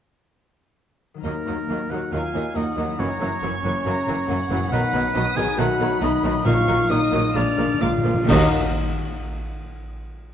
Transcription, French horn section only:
1.24 1.87 A#3 soft
1.91 2.13 F#4 medium
2.13 2.56 F4 medium
2.57 2.99 D#4 medium
3.00 4.73 C#4 medium
4.72 5.36 B3 medium
5.37 5.47 G#4 medium
5.58 6.01 F#4 medium
6.02 6.46 D#4 medium
6.46 6.89 F4 medium
6.90 7.35 D#4 medium
7.35 7.80 D4 medium
7.81 8.28 F4 medium
8.29 8.48 D#4 medium

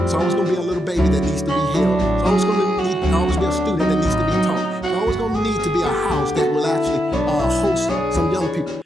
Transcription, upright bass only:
0.00 0.18 F2 loud
0.96 1.20 D2 medium
1.22 1.95 D2 medium
1.99 2.23 A1 medium
3.02 3.26 D2 medium
3.28 4.01 D2 medium
4.05 4.28 A1 medium
5.07 5.31 G1 medium
5.33 6.06 G1 medium
6.09 6.33 D2 medium
7.12 7.36 B1 medium
7.39 8.11 B1 medium
8.15 8.38 E2 medium

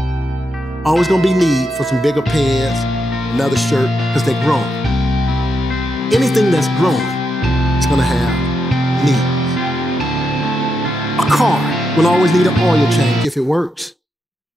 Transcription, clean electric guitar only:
0.00 1.84 C3 medium
0.00 1.40 E4 medium
0.00 0.53 G4 medium
0.00 0.54 C5 medium
0.54 1.39 G4 soft
0.97 2.27 C5 medium
1.40 2.27 G4 medium
1.83 2.26 E4 medium
2.27 4.42 A#2 medium
2.69 3.97 D4 medium
3.12 4.40 A#4 medium
3.55 4.85 F4 medium
3.98 4.85 D4 medium
4.42 4.85 A#4 medium
4.85 6.99 C3 medium
5.27 6.56 E4 medium
5.70 6.99 C5 medium
6.14 7.43 G4 medium
6.57 7.43 E4 medium
7.00 8.28 C5 medium
7.42 9.57 F2 medium
7.85 9.13 G3 medium
8.28 9.56 F4 medium
8.71 10.00 C4 medium
9.14 10.00 G3 medium
9.57 10.84 F4 medium
10.00 12.14 D2 medium
10.42 11.69 A3 medium
10.85 12.12 F4 medium
11.28 12.56 C4 medium
11.71 12.56 A3 medium
12.14 12.56 F4 medium

